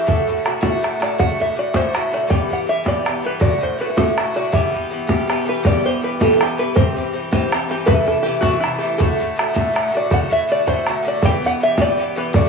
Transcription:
0.06 A2 D3 A3 F#4 A4, bodhran
0.27 A2 D3 A3 F#4, bodhran
0.44 A2 D3 A3 F#4, bodhran
0.61 A2 D3 A3 F#4, bodhran
0.81 A2 D3 A3 F#4, bodhran
0.99 A2 D3 A3 F#4 D5, bodhran
1.18 A2 D3 A3 F#4 F#5, bodhran
1.39 A2 D3 A3 F#4 E5, bodhran
1.55 A2 D3 A3 F#4 D5
1.73 A2 D3 A3 F#4 C5, bodhran
1.93 A2 D3 A3 F#4, bodhran
2.11 A2 D3 A3 F#4 D5
2.28 G2 E3 B3 G4 G5, bodhran
2.49 G2 E3 B3 G4 F#5, bodhran
2.66 G2 E3 B3 G4 E5
2.84 G2 E3 B3 G4, bodhran
2.88 D5
3.05 G2 E3 B3 G4, bodhran
3.23 G2 E3 B3 G4 B4
3.40 A2 D3 A3 F#4 D5, bodhran
3.61 A2 D3 A3 F#4 C5, bodhran
3.78 A2 D3 A3 F#4 B4
3.90 B4
3.96 A2 D3 A3 F#4 A4, bodhran
4.16 A2 D3 A3 F#4, bodhran
4.34 A2 D3 A3 F#4 D5
4.52 G2 E3 B3 G4 E5, bodhran
4.72 G2 E3 B3 G4, bodhran
4.90 G2 E3 B3 G4
5.07 G2 E3 B3 G4, bodhran
5.28 G2 E3 B3 G4, bodhran
5.44 G2 E3 B3 G4
5.49 B4
5.63 G2 E3 B3 G4 D5, bodhran
5.84 G2 E3 B3 G4 C5
6.01 G2 E3 B3 G4 B4
6.20 G2 E3 B3 G4 A4, bodhran
6.38 G2 E3 B3 G4, bodhran
6.43 G4
6.57 G2 E3 B3 G4 B4
6.75 G2 E3 C4 G4 C5, bodhran
6.94 G2 E3 C4 G4, bodhran
7.13 G2 E3 C4 G4
7.31 G2 E3 C4 G4, bodhran
7.52 G2 E3 C4 G4, bodhran
7.69 G2 E3 C4 G4
7.86 C3 E3 A3 E4 B4, bodhran
8.06 C3 E3 A3 E4 A4, bodhran
8.23 C3 E3 A3 G4
8.27 E4
8.41 C3 E3 A3 E4 F#4, bodhran
8.60 C3 E3 A3 E4, bodhran
8.64 E4
8.78 C3 E3 A3 G4
8.83 E4
8.98 A2 D3 A3 F#4 A4, bodhran
9.18 A2 D3 A3 F#4, bodhran
9.36 A2 D3 A3 F#4, bodhran
9.54 A2 D3 A3 F#4, bodhran
9.74 A2 D3 A3 F#4, bodhran
9.92 A2 D3 A3 F#4
9.97 D5
10.10 A2 D3 A3 F#4 F#5, bodhran
10.30 A2 D3 A3 F#4 E5, bodhran
10.47 A2 D3 A3 F#4
10.52 D5
10.66 A2 D3 A3 F#4 C5, bodhran
10.86 A2 D3 A3 F#4, bodhran
11.03 A2 D3 A3 F#4
11.08 D5
11.22 G2 E3 B3 G4 G5, bodhran
11.42 G2 E3 B3 G4, bodhran
11.46 F#5
11.60 G2 E3 B3 G4 E5
11.77 G2 E3 B3 G4, bodhran
11.82 D5
11.97 G2 E3 B3 G4
12.15 G2 E3 B3 G4 B4
12.33 A2 D3 A3 F#4 D5, bodhran

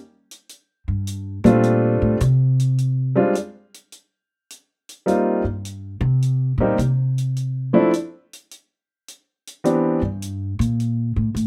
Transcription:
0.31 closed hi-hat
0.49 closed hi-hat
0.88 G2
1.07 closed hi-hat
1.44 A#2 G3 A3 C4 D4 F4, closed hi-hat
1.63 closed hi-hat
2.02 A2
2.20 C3, closed hi-hat
2.60 closed hi-hat
2.78 closed hi-hat
3.16 G3 G#3 C4 D4 F4
3.35 closed hi-hat
3.74 closed hi-hat
3.92 closed hi-hat
4.50 closed hi-hat
4.89 closed hi-hat
5.06 G3 A#3 C4 D#4 F4, closed hi-hat
5.44 G2
5.65 closed hi-hat
6.01 C3
6.22 closed hi-hat
6.58 A#2 G3 A#3 C4 D#4 G4
6.78 C3, closed hi-hat
7.18 closed hi-hat
7.36 closed hi-hat
7.73 F3 A3 C4 D4 E4
7.93 closed hi-hat
8.33 closed hi-hat
8.51 closed hi-hat
9.08 closed hi-hat
9.47 closed hi-hat
9.64 E3 B3 C4 D4 G4, closed hi-hat
10.02 G2
10.22 closed hi-hat
10.59 A#2, closed hi-hat
10.80 closed hi-hat
11.16 A2
11.35 A2, closed hi-hat

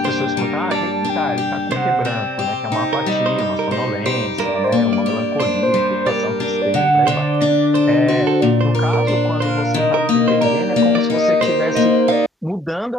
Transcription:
Already playing: G2 A#3 G4 G5
0.04 D4 C5
0.37 G3
0.41 A#5
0.71 G4 D5
0.75 A5
1.04 D4
1.09 G5
1.38 G4
1.71 C3 C5
1.76 F#5
2.05 C4 D5 G5
2.39 G4 C5
2.72 D#4
2.93 A#4
3.06 G3 D#5
3.26 C5
3.39 G4
3.59 A#4
3.71 D#4 C5
4.06 G4 C5
4.38 G2 A#4
4.43 D5
4.64 C5
4.72 A#3
4.77 D5
4.93 D5
5.06 G4
5.40 D4 C5
5.63 C5
5.74 G3
6.06 G4 A#4 D5
6.40 D4
6.62 D5
6.74 D3 F#5
7.07 D3 C5 D5
7.41 D4 D5
7.74 A4 C5
8.08 F#4 C5
8.27 A4
8.41 A#2 D5
8.61 C5
8.75 A#4
8.93 A#4
9.07 D4 C5
9.40 A#4 C5 F5
9.74 D#3 D#5
9.94 A#4
10.09 A#3
10.28 C5
10.41 G4 A#4 D5
10.76 A#3
10.95 D5
11.10 D#4 D#5
11.41 G4 C5
11.75 A#3 D#5
12.08 D#4 D5 F5

